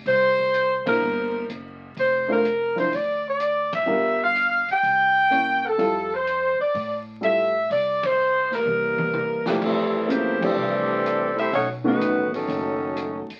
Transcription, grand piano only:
X:1
M:4/4
L:1/8
Q:"Swing" 1/4=126
K:F
V:1 name="Grand piano"
z3 [B,DEc]3 z2 | z [A,DFc] z [F,DEc] z4 | [G,DFB] z4 z [B,_DE_d] z | [G,EFA] z4 z [G,EFA] z |
z6 z [F,A,EG]- | [F,A,EG]2 [_G,B,_DF_A] [F,=A,CE=G]2 z3 | z [^D,A,=B,^C^F]3 z4 |]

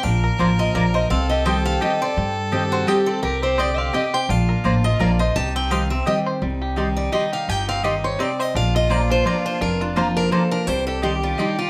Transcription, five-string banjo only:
X:1
M:3/4
L:1/8
Q:"Swing" 1/4=169
K:Cdor
V:1 name="Five-string banjo"
D B c F B c | C G c G G c | G2 G c G C | G C c C G c |
D B c F B c | G C c C G c | G, G G G, G G | G C G c C c |
D F c D c D | D F c D c D | G, G G G, G G |]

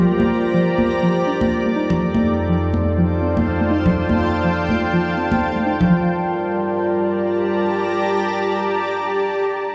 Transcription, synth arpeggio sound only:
X:1
M:4/4
L:1/16
Q:"Swing 16ths" 1/4=123
K:Gm
V:1 name="Synth arpeggio sound"
z4 F, z B, z F, z D z2 B, E F, | z4 F, z A, z F, z C z2 A, E F, | z4 F, z A, z F, z C z2 A, E F, | F,2 z12 z2 |
z16 |]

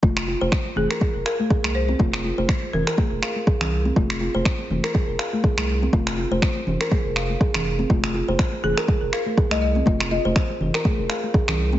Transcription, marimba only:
X:1
M:4/4
L:1/16
Q:"Swing 16ths" 1/4=122
K:Fm
V:1 name="Marimba"
z6 A2 z2 B2 z2 c2 | z6 B6 z4 | z16 | z16 |
z6 A2 z2 B2 z e e z | z2 e6 z8 |]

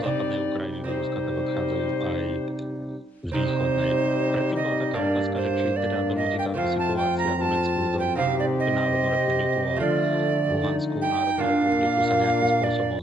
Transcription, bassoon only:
X:1
M:4/4
L:1/8
Q:1/4=74
K:Cdor
V:1 name="Bassoon"
G,2 G,4- G, z | G,4 B,2 B,2 | C2 C2 C4 | A,3 z B,4 |]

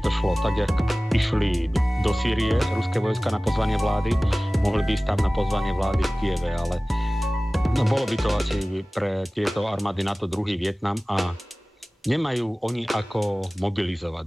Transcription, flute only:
X:1
M:4/4
L:1/8
Q:1/4=140
K:Amix
V:1 name="Flute"
a3 f2 e z2 | f3 e f2 z2 | g3 e e4 | g3 f g2 z2 |
a3 f2 e z2 | z8 | z8 | z8 |]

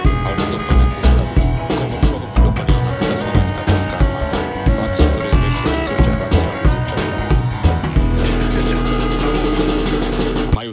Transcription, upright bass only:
X:1
M:4/4
L:1/8
Q:"Swing" 1/4=182
K:Emix
V:1 name="Upright bass" clef=bass
E,,, A,,, C,, D,, B,,, z B,,, z | E,,, A,,, B,,, C,, E,, C,, A,,, z | B,,, E,, G,, A,, F,, z F,, z | A,,, D,, E,, F,, A,, F,, D,, z |
E,,, A,,, C,, D,, A,,, z E,, z | B,,, E,, F,, G,, B,, G,, E,, z | E,,,8- | E,,,8 |]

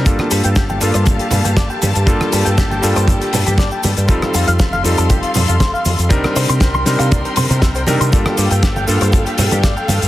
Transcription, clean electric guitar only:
X:1
M:4/4
L:1/16
Q:1/4=119
K:Gm
V:1 name="Clean electric guitar"
z2 G g G g z c A G G, G d g G z | z2 G g G g z c A G G, G d g G z | z2 F f F f z A G F F, F c f F z | z2 c c' c c' z f d c c' c C c C c' |
d z G g G g z c A G G, G d g G z |]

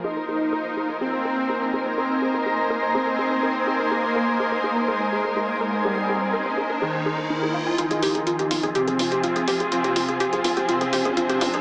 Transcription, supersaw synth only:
X:1
M:4/4
L:1/8
Q:1/4=124
K:Fm
V:1 name="Supersaw synth"
E4 C4 | C2 z2 C2 C2 | B,4 A,4 | G,2 z2 E,2 E,2 |
[E,E]4 [C,C]4 | [C,C]2 z2 [C,C]2 [C,C]2 |]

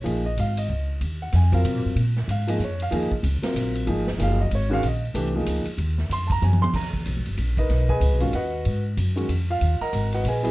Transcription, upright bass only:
X:1
M:3/4
L:1/8
Q:"Swing" 1/4=188
K:Ebdor
V:1 name="Upright bass" clef=bass
B,,,2 A,,,2 D,,2 | E,,2 F,,2 (3C, B,, A,, | B,,2 A,,2 F,,2 | E,, z D,, z B,,,2 |
A,,,2 G,,,2 A,,,2 | B,,,2 C,,2 D,, z | E,,2 F,,2 G,,2 | [K:G#dor] D,,2 (3B,,, G,,, F,,, A,,,2 |
B,,,2 (3C,, B,,, G,,, D,,2 | G,,2 F,,2 E,,2 | D,, z G,,,2 A,,,2 |]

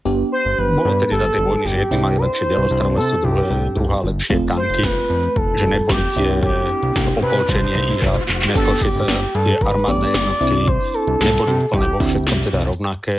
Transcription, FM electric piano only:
X:1
M:4/4
L:1/8
Q:1/4=113
K:C
V:1 name="FM electric piano"
[B,DG]6- [B,DG] [CDE]- | [CDE]6- [CDE] z | [A,CF]6- [A,CF] [CDE]- | [CDE]6- [CDE] z |
[B,DG]2 z3 [B,DG]2 [CDE]- | [CDE]2 z3 [CDE]2 z |]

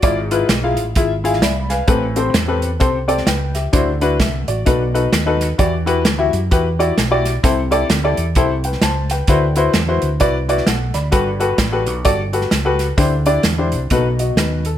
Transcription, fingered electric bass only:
X:1
M:4/4
L:1/8
Q:"Swing" 1/4=130
K:Em
V:1 name="Fingered electric bass" clef=bass
^G,,,2 B,,, A,,, G,,,2 C,,2 | A,,,2 E,,2 C,,2 ^C,,2 | D,,2 C,, A,,, B,,,2 ^D,,2 | E,,2 D,, F,, E,,2 B,,,2 |
C,,2 D,, E,, C,,2 ^C,,2 | D,,2 E,, D,, C,,2 B,,, D,, | G,,,2 A,,, B,,, G,,,2 ^C,,2 | D,,2 E,, C,, B,,,2 ^D,,2 |]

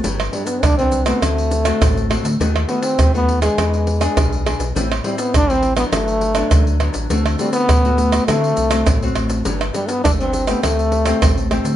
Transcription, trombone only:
X:1
M:4/4
L:1/16
Q:1/4=102
K:G
V:1 name="Trombone"
z2 G, B, D C2 B, A,6 z2 | z2 B, C2 B,2 _A,6- A, z2 | z2 G, B, D C2 B, A,6 z2 | z2 G, B,4- B, A,6 z2 |
z2 G, B, D C2 B, A,6 z2 |]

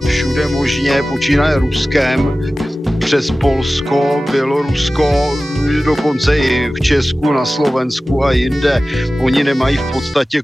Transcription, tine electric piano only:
X:1
M:4/4
L:1/8
Q:"Swing 16ths" 1/4=71
K:Em
V:1 name="Tine electric piano"
[E,DFB]2 z [E,DF^GA]2 [E,DF=GA]2 [E,DFA] | [E,DFA]2 z [E,DFB]2 [E,DF^GA]2 [E,DFA]- | [E,DFA]2 z [E,DFA]2 [E,DFB]2 z |]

